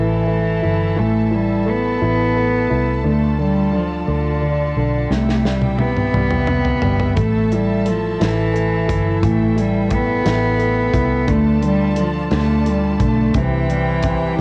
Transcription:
Already playing: A1 E3 A3 E4 A4 E5 A5
0.27 A3
0.63 G1 E4
0.96 A1 E3 A3
1.31 G3 E4
1.66 A3 B3
2.01 A1 E4
2.36 A3
2.70 C2 E4
3.04 D2 D3 A3 F4 D5
3.39 D3 G3
3.73 D3 F3
4.08 D2 D3
4.42 D3
4.76 B1 D3
5.10 C2 C3 A3 E4 G4 E5 G5, snare
5.29 snare
5.44 G3, snare
5.62 high tom
5.79 C3 B3, high tom
5.97 mid tom
6.14 C2 G3, mid tom
6.31 mid tom
6.47 C3, mid tom
6.65 floor tom
6.82 G1 G3, floor tom
7.00 floor tom
7.16 A1 A3 E4 A4 A5, kick, closed hi-hat
7.52 G3 E4, closed hi-hat
7.86 F3 A3, closed hi-hat
8.20 A1 E3 E4, snare, closed hi-hat
8.54 A3, closed hi-hat
8.88 G1 E4, kick, closed hi-hat
9.23 A1 E3 A3 G5, kick, closed hi-hat
9.56 G3 E4, closed hi-hat
9.89 A3, kick, closed hi-hat
9.93 B3
10.25 A1 E4, snare, closed hi-hat
10.59 A3, closed hi-hat
10.93 C2 E4, kick, closed hi-hat
11.27 D2 D3 A3 F4 D5 A5, kick, closed hi-hat
11.62 D3 G3, closed hi-hat
11.96 D3 F3, closed hi-hat
12.31 D2 D3 A3, snare, closed hi-hat
12.66 D3 G3, closed hi-hat
13.00 B1 D3 A3, kick, closed hi-hat
13.34 C2 C3 E3 E4 G4 C5 G5, kick, closed hi-hat
13.70 G3, closed hi-hat
14.03 C3, kick, closed hi-hat

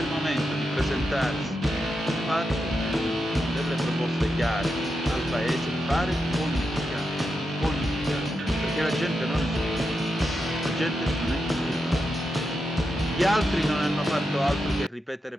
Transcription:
Already playing: G2 D3 G3
0.37 snare, crash
0.77 G2 D3, kick, snare, crash
0.82 G3
0.99 D3 G3, kick
1.04 G2
1.21 snare, crash
1.62 A2 E3, kick, snare, crash
1.67 A3
2.07 snare, crash
2.50 kick, snare, crash
2.70 E3 A3, kick
2.75 A2
2.91 A2 E3, snare, crash
2.96 A3
3.34 E2 B2, kick, snare, tambourine, crash
3.39 E3
3.57 tambourine
3.78 snare, tambourine, crash
4.20 kick, snare, crash
4.41 B2 E3, kick, tambourine
4.45 E2
4.61 E2 B2, snare, tambourine, crash
4.67 E3
4.84 tambourine
5.05 E2 B2, kick, snare, tambourine, crash
5.10 E3
5.27 tambourine
5.48 snare, tambourine, crash
5.90 kick, snare, crash
6.11 B2 E3, kick, tambourine
6.16 E2
6.32 E2 B2, snare, tambourine, crash
6.37 E3
6.54 G2 D3, kick, tambourine
6.59 G3
6.76 snare, tambourine, crash
6.98 tambourine
7.19 snare, tambourine, crash
7.62 G2 D3, kick, snare, crash
7.66 G3
7.83 D3 G3, kick, tambourine
7.88 G2
8.04 snare, tambourine, crash
8.25 tambourine
8.46 A2 E3, kick, snare, tambourine, crash
8.51 A3
8.68 tambourine
8.89 snare, tambourine, crash
9.35 kick, snare, crash
9.54 E3 A3, kick, tambourine
9.58 A2
9.76 A2 E3, tambourine, crash
9.80 A3, snare
9.98 tambourine
10.19 E2 B2, kick, snare, crash, tambourine
10.24 E3
10.41 tambourine
10.63 snare, tambourine, crash
11.06 kick, snare, crash
11.27 B2 E3, kick, tambourine
11.31 E2
11.49 E2 B2, snare, tambourine, crash
11.53 E3
11.72 tambourine
11.91 E2 B2, kick, snare, tambourine, crash
11.95 E3
12.14 tambourine
12.34 snare, tambourine, crash
12.77 kick, snare, crash
12.98 B2 E3, kick, tambourine
13.03 E2
13.20 E2 B2, snare, tambourine, crash
13.25 E3
13.41 G2 D3, kick, tambourine, crash
13.46 G3
13.62 snare, tambourine, crash
13.83 tambourine
14.04 snare, tambourine, crash
14.47 G2 D3, kick, snare, crash
14.52 G3
14.69 D3 G3, kick, tambourine
14.74 G2

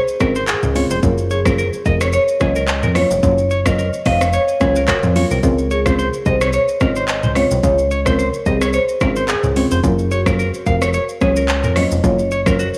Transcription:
Already playing: C5
0.08 shaker
0.20 G#1 G#3 C4 C#4 F4 A#4, kick, cross-stick, shaker
0.35 C5, shaker
0.47 G#4, clap, shaker
0.63 C#2, mid tom, shaker
0.75 G#3 C4 C#4 F4 C#5, open hi-hat, shaker
0.90 F1 C5, shaker
1.03 F#1 F#3 A#3 C#4 F4 A#4, kick, shaker
1.18 shaker
1.30 G#4 C#5, shaker
1.45 F#3 A#3 C#4 F4 A#4, kick, cross-stick, shaker
1.58 A#4, shaker
1.73 shaker
1.85 F1 A#4 D#5, kick, shaker
2.01 C#5, cross-stick, shaker
2.13 C#5, shaker
2.28 shaker
2.40 C#2 F#3 A#3 C#4 F4 G#4 D#5, kick, cross-stick, shaker
2.56 A#4, shaker
2.68 clap, shaker
2.83 F2 A#4, mid tom, shaker
2.95 F#3 A#3 C#4 F4 C#5, cross-stick, open hi-hat, shaker
3.11 F1, shaker
3.23 F#1 F#3 A#3 C#4 F4 C#5, kick, shaker
3.38 shaker
3.51 C#5, shaker
3.65 F#3 A#3 C#4 F4 A#4 D#5, kick, cross-stick, shaker
3.78 A#4, shaker
3.93 shaker
4.06 F1 D#5 F5, kick, cross-stick, mid tom, open hi-hat, shaker
4.21 C#5, cross-stick, shaker
4.33 C#5, shaker
4.48 shaker
4.60 C#2 F#3 A#3 C#4 F4 G#4 C#5, kick, cross-stick, shaker
4.76 A#4, shaker
4.88 F#4 A#4, kick, cross-stick, clap, shaker
5.03 F2, mid tom, shaker
5.15 F#3 A#3 C#4 F4 C#5, open hi-hat, shaker
5.31 C2 A#4, shaker
5.43 C#2 G#3 C4 C#4 F4 A#4, kick, shaker
5.58 shaker
5.71 G#4 C#5, shaker
5.86 G#3 C4 C#4 F4 C5, kick, cross-stick, shaker
5.99 C5, shaker
6.14 shaker
6.26 C2 C5 D#5, kick, shaker
6.41 C#5, cross-stick, shaker
6.53 C#5, shaker
6.68 shaker
6.80 G#1 G#3 C4 C#4 F4 A#4 D#5, kick, cross-stick, shaker
6.96 C5, shaker
7.08 D#5, clap, shaker
7.23 C#2 C5, mid tom, shaker
7.35 G#3 C4 C#4 F4 C#5, cross-stick, open hi-hat, shaker
7.51 C2, shaker
7.63 C#2 G#3 C#4 F4 C#5, kick, shaker
7.78 shaker
7.91 C#5, shaker
8.06 G#3 C4 C#4 F4 A#4 C5, kick, cross-stick, shaker
8.19 C5, shaker
8.34 shaker
8.46 C2 G#4 D#5, kick, shaker
8.61 C#5, cross-stick, shaker
8.73 C5 C#5, shaker
8.89 shaker
9.01 G#1 G#3 C4 C#4 F4 A#4, kick, cross-stick, shaker
9.16 C5, shaker
9.28 G#4, clap, shaker
9.43 C#2, mid tom, shaker
9.56 G#3 C4 C#4 F4 C#5, open hi-hat, shaker
9.71 F1 C5, shaker
9.83 F#1 F#3 A#3 C#4 F4 A#4, kick, shaker
9.99 shaker
10.11 F#4 C#5, shaker
10.26 F#3 A#3 C#4 F4 A#4, kick, cross-stick, shaker
10.39 A#4, shaker
10.54 shaker
10.66 F1 A#4 F5, kick, shaker
10.82 C#5, cross-stick, shaker
10.93 C#5, shaker
11.09 shaker
11.21 C#2 F#3 A#3 C#4 F4 G#4 C#5, kick, cross-stick, shaker
11.36 A#4, shaker
11.48 clap, shaker
11.64 F2 A#4, mid tom, shaker
11.76 F#3 A#3 C#4 F4 C#5 D#5, cross-stick, open hi-hat, shaker
11.91 F1, shaker
12.03 F#1 F#3 A#3 C#4 F4 C#5, kick, shaker
12.19 shaker
12.31 C#5, shaker
12.46 F#3 A#3 C#4 F4 A#4, kick, cross-stick, shaker
12.59 F#4, shaker
12.74 shaker

